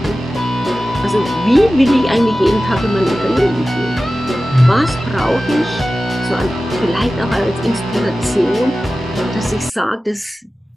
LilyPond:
<<
  \new Staff \with { instrumentName = "Lead electric guitar" } { \time 4/4 \key e \minor \tempo 4 = 99 r8 b'4. b'8 g'8 b'8 b'8~ | b'8 e''4 fis''8 fis''8 e''4. | e''8 g''4 fis''4 r4. | r1 | }
  \new Staff \with { instrumentName = "Tonewheel organ" } { \time 4/4 \key e \minor <g b e' g'>4. <fis b fis' b'>8~ \tuplet 3/2 { <fis b fis' b'>8. <gis c' f' gis'>8 <g b e' g'>16~ } <g b e' g'>4~ | <g b e' g'>4. <fis b fis' b'>4 <g b e' g'>4.~ | <g b e' g'>4. <fis b fis' b'>4 <g b e' g'>4.~ | <g b e' g'>4. <fis b fis' b'>4 <g b e' g'>4. | }
  \new Staff \with { instrumentName = "Distorted electric guitar" } { \clef bass \time 4/4 \key e \minor <e, b, e>8 <b, fis b>8 <ais, f ais>8 <b, fis b>4 <e, b, e>4 <e, b,>8 | <e, b, e>8 <b, fis b>8 <ais, f ais>8 <b, fis b>4 <e, b, e>4 <e, b,>8 | <e, b, e>8 <b, fis b>8 <ais, f ais>8 <b, fis b>4 <e, b, e>8 <b, fis b>8 <e, b, e>8 | <e, b, e>8 <b, fis b>8 <ais, f ais>8 <b, fis b>4 <e, b, e>8 <b, fis b>8 <e, b, e>8 | }
  \new Staff \with { instrumentName = "Picked electric bass" } { \clef bass \time 4/4 \key e \minor e,,8 b,,8 ais,,8 b,,4 e,,4 e,,8 | e,,8 b,,8 ais,,8 b,,4 e,,4 e,,8 | e,,8 b,,8 ais,,8 b,,4 e,,8 b,,8 e,,8 | e,,8 b,,8 ais,,8 b,,4 e,,8 b,,8 e,,8 | }
  \new DrumStaff \with { instrumentName = "Drums" } \drummode { \time 4/4 <hh bd>8 hh8 <hh sn>8 <hh bd>8 hh8 <hh bd>8 <hh sn>8 hh8 | <hh bd>8 <hh bd>8 <hh sn>8 <hh bd sn>16 sn16 hh8 <hh bd>8 <hh sn>8 hh8 | <hh bd>8 <hh bd>8 <hh sn>8 <hh bd>8 hh8 <hh bd>8 <hh sn>8 <hh bd>8 | <hh bd>8 hh8 <hh sn>8 <hh bd sn>8 hh8 <hh bd>8 <hh sn>8 <hh bd>8 | }
>>